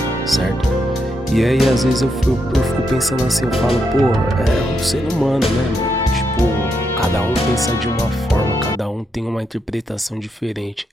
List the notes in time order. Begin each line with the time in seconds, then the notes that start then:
Already playing: A#1 A#2 D3 A#3 C4 C#4 D4 F4 G4 A#4 C5
0.00 closed hi-hat
0.32 A#1, closed hi-hat
0.62 C2 C3 F3 A#3 C4 F4 G4 B4, kick, closed hi-hat
0.71 C5
0.96 closed hi-hat
1.27 D2, closed hi-hat
1.58 C2 C3 D3 A#3 D4 F4 G4 C5, snare, closed hi-hat
1.91 closed hi-hat
2.23 G1, kick, closed hi-hat
2.54 F1 F3 A3 E4 F4 G4 C5 E5, kick, closed hi-hat
2.88 closed hi-hat
3.19 A1, closed hi-hat
3.51 F1 G3 E4 F4 G4 C5, snare
3.57 A3
3.68 snare
3.83 F5
3.99 G5, mid tom
4.14 G1 A5, floor tom
4.31 floor tom
4.46 F1 A3 C4 E4 F4 C5, kick, crash
4.78 closed hi-hat
5.10 A1, closed hi-hat
5.42 F1 F3 A3 C4 E4 C5, snare, closed hi-hat
5.75 C4 E4 A4, closed hi-hat
6.06 C2, kick, closed hi-hat
6.38 D2 D3 F#3 A#3 D4 F4 F#4 A#4 C5 F5, kick, closed hi-hat
6.71 closed hi-hat
7.03 F2, closed hi-hat
7.34 D2 A#3 C4 D4 F#4 C5 F5, snare, closed hi-hat
7.67 closed hi-hat
7.98 C2, closed hi-hat
8.30 D2 D3 F3 A3 E4 F4 G4 A4 B4 E5, kick, closed hi-hat
8.63 closed hi-hat